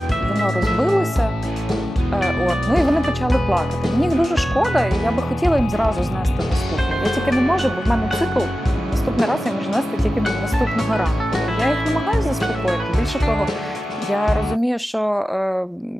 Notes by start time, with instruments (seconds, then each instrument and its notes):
Already playing: overdriven electric guitar B3 D4
0.09 picked electric bass A1, overdriven electric guitar A2 E3 A3, clean electric guitar E5, kick, closed hi-hat
0.23 picked electric bass A1, kick
0.35 overdriven electric guitar A2 E3 A3, clean electric guitar E5, closed hi-hat
0.49 closed hi-hat
0.62 picked electric bass A2, overdriven electric guitar A2 E3 A3 A4, kick, snare, closed hi-hat
0.67 clean electric guitar E5
0.88 overdriven electric guitar A2 E3 C#4, closed hi-hat
1.16 picked electric bass A1, overdriven electric guitar A2 E3 A4, kick, closed hi-hat
1.42 overdriven electric guitar A2 E3 A3 C#4, closed hi-hat
1.56 closed hi-hat
1.69 overdriven electric guitar A2 E3 A3, snare, closed hi-hat
1.96 picked electric bass E1, overdriven electric guitar E2 B2 E3 B3, kick, closed hi-hat
2.22 picked electric bass E1, overdriven electric guitar E2 B2 E3 B3, clean electric guitar D5, closed hi-hat
2.37 picked electric bass B1
2.49 overdriven electric guitar E2 B2 B3, clean electric guitar D5, closed hi-hat
2.63 closed hi-hat
2.76 picked electric bass E1, overdriven electric guitar E2 B2 E3 G#4, kick, snare, closed hi-hat
3.03 overdriven electric guitar E2 B2 D4, clean electric guitar D5, closed hi-hat
3.30 picked electric bass E1, overdriven electric guitar E2 B2 G#4, clean electric guitar B4, kick, closed hi-hat
3.57 overdriven electric guitar E2 B2 D4, closed hi-hat
3.71 closed hi-hat
3.83 overdriven electric guitar E2 B2 B3, snare, closed hi-hat
4.10 overdriven electric guitar E2 B2 E3 B3, closed hi-hat
4.24 closed hi-hat
4.37 picked electric bass E1, overdriven electric guitar E2 B2 B3, clean electric guitar C#5, kick, closed hi-hat
4.50 picked electric bass E1, kick
4.64 overdriven electric guitar E2 B2 B3, clean electric guitar B4, closed hi-hat
4.78 closed hi-hat
4.91 picked electric bass E2, overdriven electric guitar E2 B2 E3 G#4, kick, snare, closed hi-hat
5.18 overdriven electric guitar E2 B2 D4, closed hi-hat
5.44 picked electric bass E1, overdriven electric guitar E2 B2 G#4, kick
5.58 kick
5.72 overdriven electric guitar E2 B2 E3 D4
5.84 kick
5.97 picked electric bass G#1, overdriven electric guitar E2 B2 B3, kick
6.25 picked electric bass F#1, overdriven electric guitar E2 B2 B3, kick
6.39 snare
6.51 picked electric bass F#1, overdriven electric guitar F#2 C#3 F#3 A3 C#4 F#4, transistor combo organ A4 F#5 C#6, kick, crash
6.78 picked electric bass F#1, clean electric guitar C5, kick, closed hi-hat
6.91 clean electric guitar C5
7.05 overdriven electric guitar F#2 C#3 F#3 A3 C#4 F#4, clean electric guitar C5, snare, closed hi-hat
7.32 overdriven electric guitar F#2 C#3 F#3 A3 C#4 F#4, clean electric guitar D5, closed hi-hat
7.58 overdriven electric guitar F#2 C#3 F#3 A3 C#4 F#4, clean electric guitar F#5, closed hi-hat
7.85 picked electric bass F#1, kick, closed hi-hat
8.11 overdriven electric guitar F#2 C#3 F#3 A3 C#4 F#4, clean electric guitar F#5, snare, closed hi-hat
8.38 overdriven electric guitar F#2 C#3 F#3 A3 C#4 F#4, closed hi-hat
8.65 picked electric bass G#1, overdriven electric guitar G#2 C#3 E3 G#3 C#4 E4 G#4, transistor combo organ B4 E5, kick, closed hi-hat
8.92 picked electric bass G#1, kick, closed hi-hat
9.18 overdriven electric guitar G#2 C#3 E3 G#3 C#4 E4 G#4, snare, closed hi-hat
9.45 overdriven electric guitar G#2 C#3 E3 G#3 C#4 E4 G#4, closed hi-hat
9.72 overdriven electric guitar G#2 C#3 E3 G#3 C#4 E4 G#4, closed hi-hat
9.99 picked electric bass G#1, kick, closed hi-hat
10.25 overdriven electric guitar G#2 C#3 E3 G#3 C#4 E4 G#4, clean electric guitar F#5, snare, closed hi-hat
10.52 picked electric bass A1, overdriven electric guitar A2 E3 A3 C#4 E4 A4, clean electric guitar A5, transistor combo organ A5, kick, closed hi-hat
10.67 clean electric guitar E5
10.78 picked electric bass A1, overdriven electric guitar A2 E3 A3 C#4 E4 A4, clean electric guitar C#5, closed hi-hat
10.93 clean electric guitar B4
11.06 picked electric bass A1, clean electric guitar C#5, kick, closed hi-hat
11.20 clean electric guitar A4
11.32 overdriven electric guitar A2 E3 A3 C#4 E4 A4, clean electric guitar F#4, snare, closed hi-hat
11.48 clean electric guitar E4
11.59 overdriven electric guitar A2 E3 A3 C#4 E4 A4, clean electric guitar E4, closed hi-hat
11.86 overdriven electric guitar A2 E3 A3 C#4 E4 A4, closed hi-hat
12.13 picked electric bass A1, kick, closed hi-hat
12.40 overdriven electric guitar A2 E3 A3 C#4 E4 A4, clean electric guitar F#5, snare, closed hi-hat
12.55 clean electric guitar E5
12.67 overdriven electric guitar A2 E3 A3 C#4 E4 A4, clean electric guitar C#5, closed hi-hat
12.80 clean electric guitar B4
12.93 picked electric bass D2, overdriven electric guitar D3 A3 D4 F#4 A4, transistor combo organ F#4 E5 D6, clean electric guitar A4, kick, closed hi-hat
13.09 clean electric guitar F#4
13.20 picked electric bass D2, clean electric guitar D4, kick, closed hi-hat
13.47 overdriven electric guitar D3 A3 D4 F#4 A4, snare, closed hi-hat
13.74 overdriven electric guitar D3 A3 D4 F#4 A4, closed hi-hat
13.89 snare
14.01 overdriven electric guitar D3 A3 D4 F#4 A4, closed hi-hat
14.27 picked electric bass D2, kick, closed hi-hat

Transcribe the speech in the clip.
воно розбилося. Е, от. Ну і вони почали плакати. Мені їх дуже шкода, і я би хотіла їм зразу знести наступне. Я тільки не можу, бо в мене цикл наступний раз я можу нести тільки наступного ранку. І я їх намагаюся заспокоїти. Більше того, я розумію, що е,